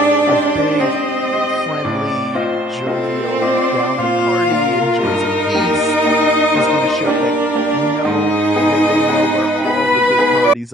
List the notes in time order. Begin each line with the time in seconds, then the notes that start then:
Already playing: G#2 C4 D4 G4 G#4 D5 D#5
0.26 C4 G4 C5 D#5
0.79 C4 G4 C5 D#5
1.33 C4 G4 D#5
1.83 A2 D5
2.34 C4 F4 C5 D#5
2.84 C4 F4 A4 C5 D#5
3.41 C4 F4 D5 D#5
3.98 A#2 F4 C5 F5
4.51 A#3 F4 A#4 D5
5.02 G2 D#4 D#5
5.55 A#3 G4 A#4
6.04 A#3 G4 A#4 D#5
6.55 A#3 G4 A#4 C5
7.05 A#3 D4 G4 A#4 D5
7.55 A#3 G4 A#4
8.04 G#2 D#4 G#4 D#5
8.55 B3 D#4 G#4
9.08 B3 D#4 G#4 B4
9.64 B3 D#4 G#4 B4 B5
10.17 B3 D#4 G#4
10.44 D5 D6